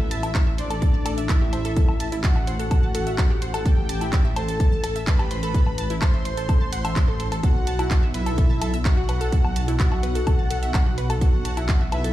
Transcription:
Already playing: A1 E4 E5
0.11 A5 A6, open hi-hat
0.23 E4 E5, closed hi-hat, low woodblock
0.35 A5 A6, kick, clap, closed hi-hat
0.47 E5 E6
0.58 D4 C5 D5 C6, open hi-hat
0.70 A4 A5, closed hi-hat, low woodblock
0.82 A4 A5, kick, closed hi-hat
0.94 A5 A6
1.06 A4 A5, open hi-hat, low woodblock
1.18 E5 E6, closed hi-hat
1.29 E4 E5 A5 A6, kick, clap, closed hi-hat
1.41 G4 G5
1.53 C5 C6, open hi-hat, low woodblock
1.65 A4 A5, closed hi-hat
1.76 A4 A5, kick, closed hi-hat
1.89 low woodblock
2.00 A5 A6, open hi-hat
2.12 E4 E5, closed hi-hat
2.24 F#4 F#5 A5 A6, kick, clap, closed hi-hat
2.36 E5 E6, low woodblock
2.47 C5 C6, open hi-hat
2.60 A4 A5, closed hi-hat
2.71 A4 A5, kick, closed hi-hat, low woodblock
2.83 A5 A6
2.95 A4 A5, open hi-hat
3.07 E5 E6, closed hi-hat
3.18 A5 A6, kick, clap, closed hi-hat, low woodblock
3.30 G4 G5
3.42 C5 C6, open hi-hat
3.54 A4 A5, closed hi-hat, low woodblock
3.65 G4 A4 G5 A5, kick, closed hi-hat
3.89 A5 A6, open hi-hat
4.01 E4 E5, closed hi-hat, low woodblock
4.13 A5 A6, kick, clap, closed hi-hat
4.25 E5 E6
4.36 A4 C5 A5 C6, open hi-hat, low woodblock
4.48 A4 A5, closed hi-hat
4.60 A4 A5, kick, closed hi-hat
4.72 A5 A6
4.84 A4 A5, open hi-hat, low woodblock
4.96 E5 E6, closed hi-hat
5.07 B4 A5 B5 A6, kick, clap, closed hi-hat
5.19 G4 G5, low woodblock
5.31 C5 C6, open hi-hat
5.43 A4 A5, closed hi-hat
5.54 A4 A5, kick, closed hi-hat
5.67 low woodblock
5.78 A5 A6, open hi-hat
5.90 E4 E5, closed hi-hat
6.02 C5 A5 C6 A6, kick, clap, closed hi-hat, low woodblock
6.14 E5 E6
6.25 C5 C6, open hi-hat
6.37 A4 A5, closed hi-hat
6.49 A4 A5, kick, closed hi-hat, low woodblock
6.61 A5 A6
6.73 F#5 F#6, open hi-hat
6.85 E5 E6, closed hi-hat, low woodblock
6.96 E5 E6, kick, clap, closed hi-hat
7.08 A4 A5
7.20 A4 A5, open hi-hat
7.32 A4 A5, closed hi-hat, low woodblock
7.43 B1 F#4 A4 F#5 A5, kick, closed hi-hat, low woodblock
7.67 A5 A6, open hi-hat
7.79 E4 E5, closed hi-hat, low woodblock
7.91 A5 A6, kick, clap, closed hi-hat
8.03 E5 E6
8.14 E4 B4 E5 B5, open hi-hat
8.26 A4 A5, closed hi-hat, low woodblock
8.38 A4 A5, kick, closed hi-hat
8.50 A5 A6
8.62 A4 A5, open hi-hat, low woodblock
8.74 E5 E6, closed hi-hat
8.85 F#4 F#5 A5 A6, kick, clap, closed hi-hat
8.97 F#4 F#5
9.09 B4 B5, open hi-hat, low woodblock
9.21 A4 A5, closed hi-hat
9.32 A4 A5, kick, closed hi-hat
9.45 low woodblock
9.56 A5 A6, open hi-hat
9.68 E4 E5, closed hi-hat
9.80 F#4 F#5 A5 A6, kick, clap, closed hi-hat
9.92 E5 E6, low woodblock
10.03 B4 B5, open hi-hat
10.15 A4 A5, closed hi-hat
10.27 A4 A5, kick, closed hi-hat, low woodblock
10.39 A5 A6
10.50 A4 A5, open hi-hat
10.63 E5 E6, closed hi-hat
10.74 A5 A6, kick, clap, closed hi-hat, low woodblock
10.86 F#4 F#5
10.98 B4 B5, open hi-hat
11.10 A4 A5, closed hi-hat, low woodblock
11.21 F#4 A4 F#5 A5, kick, closed hi-hat
11.45 A5 A6, open hi-hat
11.57 E4 E5, closed hi-hat, low woodblock
11.69 A5 A6, kick, clap, closed hi-hat
11.81 E5 E6
11.92 E4 B4 E5 B5, open hi-hat, low woodblock
12.04 A4 A5, closed hi-hat

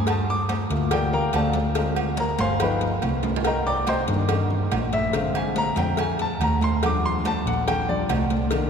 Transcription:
Already playing: G2
0.07 A5, cowbell, high conga, low agogo
0.29 D6, high conga
0.49 cowbell, high conga, low agogo
0.70 D2 A3 A#3 F4, cowbell, high conga
0.91 G4 A#4 D5 G5, cowbell, high conga, low conga, low agogo
1.13 A#4 F5 G5 A#5, high conga, low conga
1.33 D2 A4 D5 F5 A5, cowbell, high conga, low agogo
1.53 cowbell, high conga
1.75 G#3 C4 F4, cowbell, high conga, low agogo
1.96 high conga, low agogo
2.17 A#4 A#5, cowbell, high conga
2.39 G1 C5 F5 G#5 C6, cowbell, high conga, low agogo
2.60 F3 B3 D#4 B4 F5 G5 B5, cowbell, high conga, low agogo
2.81 cowbell, high conga
3.02 C2, cowbell, high conga, low agogo
3.23 cowbell, high conga, high timbale
3.36 low timbale
3.44 A#4 D#5 G5 A#5, cowbell, high conga, low agogo
3.66 D5 G5 A#5 D6, high conga
3.87 C5 D#5 G5 C6, cowbell, high conga, low agogo
4.08 G2 D#3 A#3 D4, cowbell, high conga
4.29 cowbell, high conga, low conga, low agogo
4.50 high conga, low conga
4.71 A#1, cowbell, high conga, low timbale, low agogo
4.93 E5, cowbell, high conga
5.13 D3 G#3 C4 F5, cowbell, high conga, low agogo
5.35 G#5, high conga, low agogo
5.56 A#5, cowbell, high conga
5.76 F2 D3 G#3 C4 G5, cowbell, high conga, low agogo
5.97 G#5, cowbell, high conga, low agogo
6.19 A5, cowbell, high conga
6.40 D#2 A#5, cowbell, high conga, low agogo
6.61 C6, cowbell, high conga
6.83 F3 G3 D4 D6, cowbell, high conga, low agogo
7.04 C6, high conga
7.25 A5, cowbell, high conga, low agogo
7.46 A#1 F#5, cowbell, high conga
7.68 G5, cowbell, high conga, low conga, low agogo
7.89 F3 G3 D4 D5, high conga, low conga
8.09 C2, cowbell, high conga, low timbale, low agogo
8.30 cowbell, high conga
8.51 D#3 A#3 D4, cowbell, high conga, low agogo

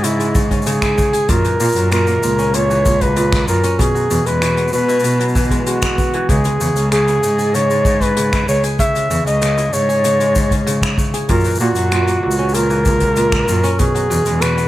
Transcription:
Already playing: G#2 G#3 C#4 E4 G#4
0.04 C#3 E4, closed hi-hat, shaker
0.20 G#3, closed hi-hat, shaker
0.35 C#3, kick, shaker
0.51 C#4, kick, closed hi-hat, shaker
0.62 shaker
0.66 C#3 G#4, closed hi-hat, shaker
0.72 shaker
0.82 E4, finger snap, kick, closed hi-hat, shaker
0.98 C#3, kick, shaker
1.13 G#4, closed hi-hat, shaker
1.29 F#2 A#2 A#4, kick, closed hi-hat, shaker
1.44 E3, closed hi-hat, shaker
1.60 A#2, shaker
1.64 shaker
1.68 shaker
1.72 F#2 F#3, closed hi-hat, shaker
1.76 shaker
1.91 A#2 A#4, finger snap, closed hi-hat, shaker
2.07 A#3, closed hi-hat, shaker
2.23 C#2 A#2, shaker
2.39 C#4, shaker
2.54 A#2 C#5, closed hi-hat, shaker
2.70 E3, shaker
2.85 A#2, kick, shaker
3.01 F#3 B4, kick, closed hi-hat, shaker
3.16 A#2, closed hi-hat, shaker
3.33 A#3, finger snap, kick, closed hi-hat, shaker
3.48 F#2 A#2 A#4, shaker
3.63 C#4, closed hi-hat, shaker
3.79 B2 G#4, kick, closed hi-hat, shaker
3.95 F#3, shaker
4.10 E2 B2, shaker
4.26 E2 G#3 B4, closed hi-hat, shaker
4.42 B2, finger snap, closed hi-hat, shaker
4.57 B3, closed hi-hat, shaker
4.68 shaker
4.73 B2 B4, shaker
4.78 shaker
4.88 E4, shaker
4.99 shaker
5.04 B2, closed hi-hat, shaker
5.10 shaker
5.20 F#3, closed hi-hat, shaker
5.28 shaker
5.35 E3, kick, shaker
5.44 shaker
5.51 G#3, kick, closed hi-hat, shaker
5.66 G#3 F#4, closed hi-hat, shaker
5.82 B3, finger snap, kick, closed hi-hat, shaker
5.98 B3, kick, shaker
6.13 E3, closed hi-hat
6.29 C#2 C#3 G#4, kick, closed hi-hat, shaker
6.44 G#3, closed hi-hat, shaker
6.61 E2 C#3, shaker
6.76 C#2 C#4, closed hi-hat, shaker
6.92 C#3 G#4, finger snap, closed hi-hat, shaker
7.07 E4, closed hi-hat, shaker
7.23 G#2 C#3, shaker
7.39 G#4, shaker
7.54 C#3 C#5, closed hi-hat, shaker
7.70 G#3, shaker
7.85 C#3, kick, shaker
8.01 C#4 B4, kick, closed hi-hat, shaker
8.17 C#3, closed hi-hat, shaker
8.32 E4, finger snap, kick, closed hi-hat, shaker
8.48 C#2 C#3 C#5, shaker
8.63 G#4, closed hi-hat, shaker
8.79 C#3 E5, kick, closed hi-hat, shaker
8.95 G#3, closed hi-hat, shaker
9.10 E2 C#3, shaker
9.26 C#2 C#4 D#5, closed hi-hat, shaker
9.42 C#3, finger snap, closed hi-hat, shaker
9.58 E4, closed hi-hat, shaker
9.73 G#2 C#3 C#5, shaker
9.89 G#4, shaker
10.04 C#3, closed hi-hat, shaker
10.20 G#3, closed hi-hat, shaker
10.35 C#3, kick, shaker
10.51 C#4, kick, closed hi-hat, shaker
10.67 C#3, closed hi-hat, shaker
10.82 E4, finger snap, kick, closed hi-hat, shaker
10.98 C#3, kick, shaker
11.14 G#4, closed hi-hat, shaker
11.29 F#2 A#2 A#4, kick, closed hi-hat, shaker
11.35 shaker
11.40 shaker
11.44 E3, closed hi-hat, shaker
11.50 shaker
11.55 shaker
11.60 A#2 F#4, shaker
11.75 F#2 F#3, closed hi-hat, shaker
11.91 A#2, finger snap, closed hi-hat
12.07 A#3, closed hi-hat, shaker
12.23 C#2 A#2
12.31 shaker
12.38 C#4, shaker
12.49 shaker
12.54 A#2 A#4, closed hi-hat, shaker
12.59 shaker
12.70 E3, shaker
12.85 A#2, kick, shaker
13.00 F#3, kick, closed hi-hat, shaker
13.16 A#2, closed hi-hat, shaker
13.32 A#3, finger snap, kick, closed hi-hat, shaker
13.48 F#2 A#2, shaker
13.64 C#4, closed hi-hat, shaker
13.79 B2 G#4, kick, closed hi-hat, shaker
13.95 F#3, closed hi-hat, shaker
14.10 E2 B2, shaker
14.26 E2 G#3, closed hi-hat, shaker
14.41 B2 B4, finger snap, closed hi-hat, shaker
14.57 B3, closed hi-hat, shaker

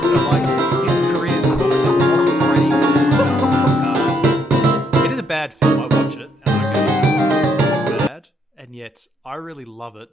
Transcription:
Already playing: E3
0.03 E4 F4 A#4 C5 E5, pandeiro
0.15 A#3 C4 E4 G4 A#4 C5 E5, pandeiro
0.32 E3 C4, pandeiro
0.46 A#3 C4 G4 A#4 C5 E5, pandeiro
0.58 E4 A#4 C5 E5, pandeiro
0.71 G4 A#4 C5 E5, pandeiro
0.87 F3 C4 D#4 F4 G#4 C5 D#5, pandeiro
1.02 G#4 C5 D#5, pandeiro
1.15 pandeiro
1.28 C4 D#4 F4 G#4 C5 D#5, pandeiro
1.43 C3 D#4, pandeiro
1.58 C4 D#4 G4 G#4 C5 D#5, pandeiro
1.70 F4 G#4 C5 D#5, pandeiro
1.84 C4 C#4 F4 G#4 C5 D#5, pandeiro
2.00 F3 A#4 C#5 F5 G#5, pandeiro
2.14 pandeiro
2.27 D#4 A#4 C#5 F5 G#5, pandeiro
2.40 C4 C#4 G#4 A#4 C#5 F5 G#5, pandeiro
2.56 F3, pandeiro
2.70 C4 C#4 G#4 C#5 F5 G#5, pandeiro
2.82 D4 A#4 C#5 F5 G#5, pandeiro
2.95 C#5 F5 G#5, pandeiro
3.11 G2 F3 B3 D4 G4 B4 F5, pandeiro
3.26 B3 G4 B4 F5, pandeiro
3.39 C4, pandeiro
3.52 F3 D4 G4 B4 F5, pandeiro
3.67 D3, pandeiro
3.82 G4 B4 F5, pandeiro
3.95 F3 B3 D4 E4 G4 B4 F5, pandeiro
4.07 G4 B4 F5, pandeiro
4.23 A#3 C4 E4 A#4 C5 E5, pandeiro
4.51 A#3 C4 E4 A#4 C5 E5, pandeiro
4.63 A#3 C4 E4 A#4 C5 E5, pandeiro
4.93 A#3 C4 E4 A#4 C5 E5, pandeiro
5.62 A#3 C#4 D#4 A#4 C#5 D#5, pandeiro
5.91 A#3 C#4 D#4 A#4 C#5 D#5, pandeiro
6.46 G#2 G3 C4 D#4 G#4 C5 D#5 G5, pandeiro
6.62 C#5, pandeiro
6.74 G3 C4 D#4 G#4 C5 D#5 G5, pandeiro
6.87 G#4 C5 D#5 F#5 G5, pandeiro
7.03 D#3 G5, pandeiro
7.18 G3 C4 D#4 C5 D#5 F5 G5, pandeiro
7.29 G#4 C5 D#5 G5, pandeiro
7.43 C5 C#5 D#5 G5, pandeiro
7.58 A#2 F3 G#3 D4 A#4 D5 G#5, pandeiro
7.72 F4 A#4 D5 G#5, pandeiro
7.87 G#4, pandeiro
7.98 F3 G#3 D4 A#4 C5 D5 G#5, pandeiro
8.03 D4

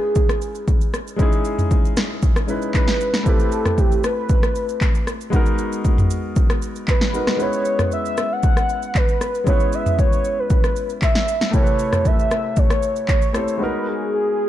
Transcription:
Already playing: G#3 C#4 D#4 E4 G#4 B4
0.15 kick, shaker
0.29 cross-stick, shaker
0.42 shaker
0.55 shaker
0.68 kick, shaker
0.81 shaker
0.94 cross-stick, shaker
1.07 shaker
1.16 G#3 C#4 D#4, kick, shaker
1.21 E4 G#4
1.32 shaker
1.45 shaker
1.59 mid tom, shaker
1.71 kick, shaker
1.85 shaker
1.97 cross-stick, snare, shaker
2.22 kick, shaker
2.36 cross-stick, shaker
2.47 G#3 C#4 D#4 E4 B4, shaker
2.62 shaker
2.74 B4, kick, clap, shaker
2.88 snare, shaker
3.01 shaker
3.14 snare, shaker
3.23 A3 C4 E4, kick, shaker
3.28 G4 A4 B4
3.39 shaker
3.52 shaker
3.65 cross-stick, mid tom, shaker
3.78 G4, kick, shaker
3.92 shaker
4.04 B4, cross-stick, shaker
4.29 kick, shaker
4.43 cross-stick, shaker
4.55 shaker
4.69 shaker
4.81 kick, clap, shaker
4.95 shaker
5.07 cross-stick, shaker
5.21 shaker
5.30 G#3 B3 D#4, kick, shaker
5.34 F#4 A#4
5.46 shaker
5.58 shaker
5.72 shaker
5.85 kick, shaker
5.98 mid tom, shaker
6.11 shaker
6.36 kick, shaker
6.50 cross-stick, shaker
6.62 shaker
6.76 shaker
6.88 B4, kick, clap, shaker
7.01 snare, shaker
7.13 G#3 B3 D#4 F#4 A#4, shaker
7.27 cross-stick, snare, shaker
7.37 G#3 B3 C#4, shaker
7.41 E4 B4 C#5
7.53 shaker
7.65 shaker
7.79 cross-stick, mid tom, shaker
7.92 E5, shaker
8.06 shaker
8.17 cross-stick, shaker
8.32 F#5
8.43 kick, shaker
8.57 cross-stick, shaker
8.69 shaker
8.82 shaker
8.95 B4, kick, clap, shaker
9.09 shaker
9.21 cross-stick, shaker
9.35 shaker
9.44 G#3 B3 C#4, kick, shaker
9.48 E4 B4 C#5
9.60 shaker
9.73 E5, shaker
9.86 mid tom, shaker
9.99 C#5, kick, shaker
10.13 shaker
10.24 shaker
10.39 B4
10.50 kick, shaker
10.64 cross-stick, shaker
10.76 shaker
10.90 shaker
11.02 E5, kick, clap, shaker
11.15 snare, shaker
11.28 shaker
11.41 snare, shaker
11.51 C3 A3 E4, kick, shaker
11.55 G4 A#4 C#5
11.63 B4, shaker
11.79 shaker
11.93 cross-stick, mid tom, shaker
12.05 E5, kick, shaker
12.19 shaker
12.31 cross-stick, shaker
12.56 C#5, kick, shaker
12.70 cross-stick, shaker
12.83 shaker
12.96 shaker
13.08 C#5, kick, clap, shaker
13.22 shaker
13.33 A3 C4 E4 G4 C5, cross-stick, shaker
13.48 shaker
13.58 G#3 B3 D#4
13.62 F#4 A#4 B4
13.88 G#4
14.13 G#4

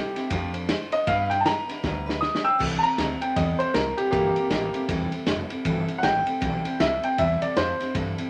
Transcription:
Already playing: G3 C4 E4 G4 A4
0.15 G3 C4 E4 A4, muted upright bass stroke, snare, ride
0.30 F2 F3 A3 D4 A4 C5, kick, snare, ride
0.53 D4 A4 C5, ride
0.68 A3 D4 A4 C5, snare, ride
0.92 D4 A4 C5 D#5, muted upright bass stroke, ride
1.07 G2 G3 B3 D4 E4 B4 F5, kick, ride
1.30 D4 E4 B4 G5, snare, ride
1.41 A5
1.45 B3 D4 E4 B4 A#5, snare, ride
1.68 D4 E4 B4, muted upright bass stroke, snare, ride
1.83 D2 G3 B3 D4 E4 B4, kick, snare
2.06 D4 E4 B4, snare
2.21 B3 D4 E4 B4 D#6, snare
2.35 snare
2.44 D4 E4 B4 G5 E6, muted upright bass stroke
2.59 C2 C3 E3 G3 C4 E4 A4, kick, crash
2.79 A5
2.83 G3 C4 E4 A#5, muted upright bass stroke, ride
2.97 D2 G3 C4 E4 A4, snare, ride
3.21 G3 C4 E4 A4 G5, muted upright bass stroke, ride
3.36 E2 C3 E3 G3 C4 E4 A4 D#5, kick, snare, ride
3.59 G3 C4 E4 A4 C5, muted upright bass stroke, ride
3.74 C2 G3 E4 A4 A#4, snare, ride
3.97 G3 C4 E4 G4 A4, muted upright bass stroke, ride
4.11 G1 C3 E3 G3 A#3 C4 E4 G4 A4, kick, ride
4.36 G3 C4 E4 A4, ride
4.50 A1 G3 C4 E4 A4, snare, ride
4.74 G3 C4 E4 A4, muted upright bass stroke, ride
4.89 E1 C3 E3 G3 C4 E4 A4, kick, ride
5.12 G3 C4 E4 A4, muted upright bass stroke, ride
5.26 F1 G3 C4 E4 A4, snare, ride
5.50 G3 C4 E4 A4, muted upright bass stroke, ride
5.65 G1 C3 E3 G3 C4 E4 A4, kick, ride
5.88 G3 C4 E4 A4, muted upright bass stroke, ride
5.98 G3 F#5
6.03 A1 C4 E4 A4 G5, snare, ride
6.26 G3 C4 E4 A4, muted upright bass stroke, ride
6.41 B1 C3 E3 G3 C4 E4 A4, kick, ride
6.65 G3 C4 E4 A4, muted upright bass stroke, ride
6.80 C2 G3 C4 E4 A4 E5, snare, ride
7.03 G3 C4 E4 A4 G5, muted upright bass stroke, ride
7.18 E2 C3 E3 G3 C4 E4 A4 E5, kick, ride
7.42 G3 C4 E4 A4 D5, muted upright bass stroke, ride
7.56 F2 G3 C4 A4 C5, snare, ride
7.79 G3 C4 E4 A4, muted upright bass stroke, snare, ride
7.95 G2 C3 E3 G3 C4 E4 A4, kick, ride
8.18 G3 C4 E4 A4, muted upright bass stroke, ride

